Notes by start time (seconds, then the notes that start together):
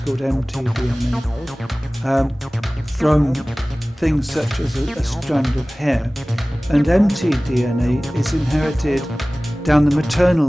Already playing: A#2
0.07 open hi-hat, shaker
0.30 A#1 A#2, kick, shaker
0.42 mid tom
0.53 C#3, open hi-hat, shaker
0.66 A#2, snare, mid tom
0.77 A#2, kick, snare, clap, open hi-hat
0.88 C#3, snare, mid tom
1.00 A#1, open hi-hat, shaker
1.13 A#3, snare
1.24 A#2, kick, shaker
1.36 A#1 F3
1.47 C#3, open hi-hat, shaker
1.60 A#2
1.70 A#2, kick, snare, clap, shaker
1.83 C#3, closed hi-hat
1.94 snare, open hi-hat, shaker
2.17 A#1 A#2, kick, shaker
2.30 mid tom
2.41 C#3, open hi-hat, shaker
2.53 A#2, closed hi-hat, mid tom
2.64 A#2, kick, snare, clap, shaker
2.77 C#3, mid tom
2.87 A#1, open hi-hat, shaker
3.00 A#3
3.11 A#2, kick, shaker
3.23 A#1 F3
3.35 C#3, open hi-hat, shaker
3.47 A#2, snare
3.58 A#2, kick, snare, clap, shaker
3.70 C#3, closed hi-hat
3.82 open hi-hat, shaker
4.05 A#1 A#2, kick, shaker
4.17 mid tom
4.29 C#3, snare, open hi-hat, shaker
4.35 snare, shaker
4.41 A#2, snare, mid tom, shaker
4.46 snare, shaker
4.52 A#2, kick, snare, clap, open hi-hat
4.64 C#3, snare, mid tom
4.75 A#1, clap, open hi-hat, shaker
4.87 A#3, snare
4.98 A#2, kick, shaker
5.11 A#2 F3
5.22 C#3, open hi-hat, shaker
5.35 A#2
5.46 G#1 A#2, kick, snare, clap, shaker
5.58 C#3, closed hi-hat
5.69 snare, open hi-hat, shaker
5.93 A#1 A#2 F3 C#4 A#4, kick, shaker
6.05 mid tom
6.16 C#3, open hi-hat, shaker
6.28 A#2, closed hi-hat, mid tom
6.39 A#2, kick, snare, clap, shaker
6.51 C#3, mid tom
6.63 A#1, open hi-hat, shaker
6.75 A#3
6.86 A#2, kick, shaker
6.98 A#1 F3
7.10 C#3, open hi-hat, shaker
7.21 A#2, snare
7.33 A#2, kick, snare, clap, shaker
7.45 C#3, closed hi-hat
7.57 open hi-hat, shaker
7.80 A#1 A#2, kick, shaker
7.92 mid tom
8.03 C#3, open hi-hat, shaker
8.15 A#2, snare, mid tom
8.27 A#2, kick, snare, clap, open hi-hat
8.39 C#3, snare, mid tom
8.50 A#1, open hi-hat, shaker
8.63 A#3, snare
8.74 A#2, kick, shaker
8.86 A#1 F3
8.97 C#3, open hi-hat, shaker
9.09 A#2
9.20 A#2, kick, snare, clap, shaker
9.33 C#3, closed hi-hat
9.44 snare, open hi-hat, shaker
9.67 A#1 A#2, kick, shaker
9.80 mid tom
9.91 C#3, open hi-hat, shaker
10.03 A#2, closed hi-hat, mid tom
10.14 A#2, kick, snare, clap, shaker
10.27 C#3, mid tom